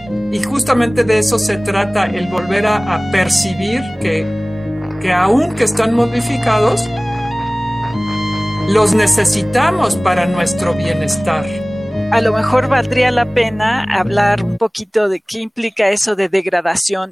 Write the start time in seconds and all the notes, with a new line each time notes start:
Already playing: A#1 A#2 F3
0.09 G#1 G#2 G#3 C5
0.76 D#3
1.08 C#5
1.41 D#5
2.06 F#1 F#2 F5
2.72 C#3 F#5
3.35 F5
3.67 F#5
3.98 G#1 G#2 D#3 C#5
4.65 D#3
5.96 A#1 A#2 C#3 F5
6.63 A#3
6.97 G#5
7.30 A#5
7.93 G#1 G#2 D#3 C6
8.60 D#3
8.94 A#4
9.25 C5
9.90 F#1 F#2 G#3 C#5
10.58 C#3 D#5
11.27 C#5
11.93 G#1 G#2 D#3 D#5
12.63 D#3 C#5
14.03 A#1 A#2 F3 C#5
14.37 F3 C#5